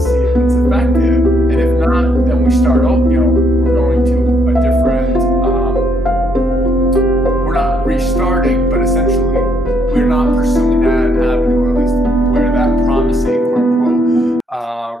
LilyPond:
<<
  \new Staff \with { instrumentName = "Felt piano" } { \time 4/4 \key c \major \tempo 4 = 100 b'8 b8 c'8 e'8 g'8 b'8 b8 c'8 | b8 c'8 e'8 g'8 b'8 b8 b8 e''8 | c'8 f'8 g'8 c''8 f''8 c'8 f'8 g'8 | c''8 f''8 c'8 f'8 c'8 f'8 g'8 c''8 |
b'8 b8 d'8 e'8 g'8 b'8 b8 d'8 | b8 d'8 e'8 g'8 b'8 b8 e'8 b8 | }
  \new Staff \with { instrumentName = "Sub bass" } { \clef bass \time 4/4 \key c \major c,1~ | c,1 | f,,1~ | f,,1 |
e,,1~ | e,,2 r2 | }
>>